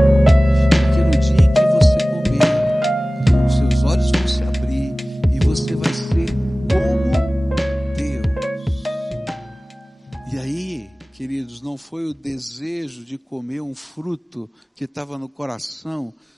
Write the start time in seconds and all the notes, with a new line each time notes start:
Already playing: C#2 C#3 E3 G#3 A#3 G4 C5 C#5
0.26 E5, kick, closed hi-hat
0.71 snare, closed hi-hat
1.13 closed hi-hat
1.39 kick
1.56 D#5, closed hi-hat
1.81 kick
2.00 closed hi-hat
2.25 A#1, closed hi-hat
2.40 D#5, snare, closed hi-hat
2.82 F5, closed hi-hat
3.20 C3 G#3
3.27 C2 A#3 F4, kick, closed hi-hat
3.33 D#5
3.71 closed hi-hat
4.14 snare, closed hi-hat
4.54 closed hi-hat
4.99 closed hi-hat
5.24 kick
5.38 C3 G#3 A#3, kick
5.42 D#2 F4 G#4, closed hi-hat
5.68 closed hi-hat
5.84 snare, closed hi-hat
6.12 kick
6.28 C2, closed hi-hat
6.63 C#3 G#3
6.70 C#2 A#3 E4 C#5, kick, closed hi-hat
6.77 C#5
7.13 E5, kick, closed hi-hat
7.51 C5
7.57 C#5, snare, closed hi-hat
7.98 closed hi-hat
8.24 kick
8.36 C5
8.42 C#5, closed hi-hat
8.67 kick
8.85 D#5, closed hi-hat
9.11 A#1, closed hi-hat
9.27 G5, snare, closed hi-hat
9.70 closed hi-hat
10.06 C3 G#3
10.13 C2 A#3 G#5, kick, closed hi-hat
10.17 F4 D#5
10.57 closed hi-hat
11.00 snare, closed hi-hat
11.41 closed hi-hat
11.85 closed hi-hat
12.10 kick, snare
12.27 D#2, kick, closed hi-hat
12.54 closed hi-hat
12.67 C3 G#3 A#3
12.72 F4 D#5